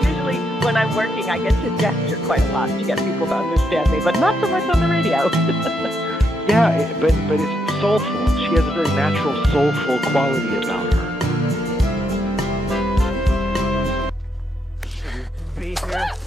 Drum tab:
SH |x-x-x-x-x-x-x-xx|x-xxx-x-x-xxx-xx|x-xxx-x-x-x-x-x-|x-x-x-x-x-x-x-x-|
SD |----r-------r---|----r-------r---|----r-------r---|----r-------r---|
BD |o---------o-----|o-------o-o-----|o---------o-----|o-------o-o-----|

SH |x-xxx-x-x-x-x-xx|x-x-x-x-x-x-x-x-|
SD |----r-------r---|----r-------r---|
BD |o---------o-----|o-------o-o-----|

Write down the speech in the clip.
Usually when I'm working, I get to gesture quite a lot to get people to understand me, but not so much on the radio. yeah, but but it's soulful. She has a very natural soulful quality about her. Be here.